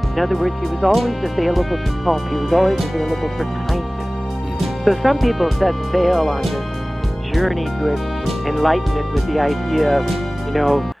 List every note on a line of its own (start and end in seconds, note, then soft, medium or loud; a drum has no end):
0.00 0.91 C2 medium
0.00 0.62 C3 medium
0.00 0.93 A#3 medium
0.00 1.84 D#4 medium
0.00 1.84 C5 medium
0.00 5.47 G5 medium
0.00 1.84 A#5 medium
0.00 kick medium
0.00 crash medium
0.33 0.93 G3 soft
0.33 closed hi-hat soft
0.64 1.23 C3 soft
0.64 closed hi-hat soft
0.94 1.52 A#1 medium
0.94 1.54 G3 soft
0.94 snare medium
0.94 closed hi-hat medium
0.99 1.61 C4 medium
1.24 1.84 C3 medium
1.24 closed hi-hat soft
1.55 1.85 G#1 medium
1.55 1.85 G3 soft
1.55 1.91 D#4 medium
1.55 kick medium
1.55 closed hi-hat soft
1.85 2.74 B1 medium
1.85 3.64 D3 medium
1.85 3.67 F4 medium
1.85 3.66 D5 medium
1.85 3.67 B5 medium
1.85 kick medium
1.85 closed hi-hat medium
1.89 2.53 D4 medium
2.16 2.76 F3 soft
2.16 closed hi-hat soft
2.47 3.65 G3 soft
2.47 closed hi-hat soft
2.51 2.82 C4 medium
2.78 3.35 G1 medium
2.78 3.37 F3 medium
2.78 3.44 B3 medium
2.78 snare medium
2.78 closed hi-hat medium
3.08 3.67 B2 soft
3.08 closed hi-hat soft
3.38 3.67 B1 medium
3.38 3.68 F3 soft
3.38 closed hi-hat soft
3.42 4.35 A#3 medium
3.68 4.56 C2 medium
3.68 4.27 C3 medium
3.68 9.13 D#3 medium
3.68 7.31 C5 medium
3.68 5.50 A#5 medium
3.68 kick loud
3.68 closed hi-hat medium
3.98 4.57 G3 soft
3.98 closed hi-hat soft
4.29 4.88 C3 soft
4.29 closed hi-hat soft
4.59 5.17 A#1 medium
4.59 5.19 G3 medium
4.59 snare loud
4.59 closed hi-hat medium
4.63 5.25 C4 medium
4.89 5.48 C3 medium
4.89 closed hi-hat soft
5.20 5.50 A#1 medium
5.20 5.50 G3 medium
5.20 5.55 D#4 medium
5.20 kick medium
5.20 closed hi-hat soft
5.50 6.38 C2 medium
5.50 6.10 C3 medium
5.50 7.31 G#5 medium
5.50 7.32 C6 medium
5.50 kick loud
5.50 closed hi-hat medium
5.54 6.16 D4 medium
5.80 6.41 G#3 soft
5.80 closed hi-hat soft
6.11 6.70 C3 soft
6.11 6.47 C4 medium
6.11 closed hi-hat soft
6.42 6.99 A#1 medium
6.42 7.01 G#3 soft
6.42 7.12 D#4 medium
6.42 snare loud
6.42 closed hi-hat medium
6.71 7.30 C3 medium
6.71 closed hi-hat soft
7.02 7.32 A#1 medium
7.02 7.32 G#3 soft
7.02 kick medium
7.02 closed hi-hat soft
7.31 8.21 C2 medium
7.31 7.92 C3 medium
7.31 7.94 C3 medium
7.31 7.93 A#3 medium
7.31 7.94 D#4 medium
7.31 7.97 G4 medium
7.31 7.95 A#4 medium
7.31 9.14 C5 medium
7.31 10.92 G5 medium
7.31 9.15 A#5 medium
7.31 kick loud
7.31 closed hi-hat medium
7.63 8.22 G3 soft
7.63 7.98 F4 medium
7.63 closed hi-hat soft
7.93 8.53 C3 soft
7.93 8.25 A#3 soft
7.93 8.24 D#4 medium
7.93 8.27 D#4 medium
7.93 8.23 G4 soft
7.93 8.24 A#4 soft
7.93 closed hi-hat soft
8.23 8.82 A#1 medium
8.23 8.86 C3 medium
8.23 8.83 G3 medium
8.23 8.86 A#3 medium
8.23 8.86 D#4 medium
8.23 8.85 G4 medium
8.23 8.86 G4 loud
8.23 8.86 A#4 medium
8.23 closed hi-hat medium
8.27 snare medium
8.54 9.14 C3 medium
8.54 closed hi-hat soft
8.84 9.15 G#1 medium
8.84 9.14 G3 soft
8.84 9.17 D#4 soft
8.84 9.16 G4 soft
8.84 9.20 G4 medium
8.84 9.17 A#4 soft
8.84 kick medium
8.84 closed hi-hat soft
9.15 10.03 B1 loud
9.15 10.35 B2 medium
9.15 9.77 B2 medium
9.15 9.76 F3 medium
9.15 9.80 G3 medium
9.15 9.77 D4 medium
9.15 10.92 F4 medium
9.15 9.77 F4 medium
9.15 10.72 F4 loud
9.15 9.79 G4 medium
9.15 10.92 D5 medium
9.15 10.92 B5 medium
9.15 kick loud
9.15 closed hi-hat medium
9.46 10.04 F3 medium
9.46 snare soft
9.46 closed hi-hat soft
9.75 10.06 F3 soft
9.75 10.92 G3 medium
9.75 10.06 D4 medium
9.75 10.06 F4 medium
9.75 10.06 G4 medium
9.75 closed hi-hat soft
10.06 10.64 G1 medium
10.06 10.68 B2 medium
10.06 10.65 F3 medium
10.06 10.68 F3 medium
10.06 10.72 G3 medium
10.06 10.67 D4 medium
10.06 10.68 F4 medium
10.06 10.67 G4 medium
10.06 snare loud
10.06 closed hi-hat medium
10.37 10.92 B2 medium
10.37 closed hi-hat soft
10.66 10.92 B1 medium
10.66 10.92 F3 medium
10.66 10.92 F3 soft
10.66 10.92 D4 soft
10.66 10.92 F4 soft
10.66 10.92 G4 medium
10.66 closed hi-hat soft
10.71 10.92 A#3 medium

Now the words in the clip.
In other words, he was always available to help. He was always available for kindness. Hmm So some people set sail on this journey to enlightenment with the idea of, you know,